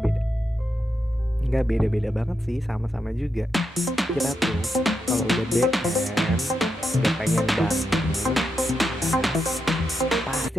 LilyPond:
<<
  \new Staff \with { instrumentName = "Synth arpeggio sound" } { \clef bass \time 4/4 \key f \major \tempo 4 = 137 r1 | r1 | f16 r16 f16 c'16 r16 f16 c'16 r16 e16 f,16 r16 c'16 a16 r16 c'16 c16 | f16 r16 f16 c'16 r16 f16 c'16 r16 e16 f,16 r16 c'16 a16 r16 c'16 c16 |
e16 r16 e16 c'16 r16 e16 c'16 r16 e16 e,16 r16 c'16 bes16 r16 c'16 c16 | e16 r16 e16 c'16 r16 e16 c'16 r16 e16 e,16 r16 c'16 bes16 r16 c'16 c16 | }
  \new Staff \with { instrumentName = "Analog synth bass" } { \clef bass \time 4/4 \key f \major a,,1 | a,,1 | r1 | r1 |
r1 | r1 | }
  \new DrumStaff \with { instrumentName = "Drums" } \drummode { \time 4/4 r4 r4 r4 r4 | r4 r4 r4 r4 | <hh sn>8 hho16 hh16 <hh sn>8 hho16 hh16 <hh sn>8 hho16 hh16 <hh sn>8 hho16 hh16 | <hh sn>8 hho16 hh16 <hh sn>16 hho16 hho16 hh16 <hh sn>8 hho16 hh16 <hh sn>8 hho16 hh16 |
<hh sn>8 hho16 hh16 <hh sn>8 hho16 hh16 <hh sn>8 hho16 hh16 <hh sn>8 hho16 hh16 | <hh sn>8 hho8 <hh sn>16 hho16 hho16 hh16 <hh sn>8 hho16 hh16 <hh sn>8 hho16 hh16 | }
>>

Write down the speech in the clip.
beda. Nggak beda-beda banget sih sama-sama juga. Kita tuh kalau udah BM udah pengen banget ya pasti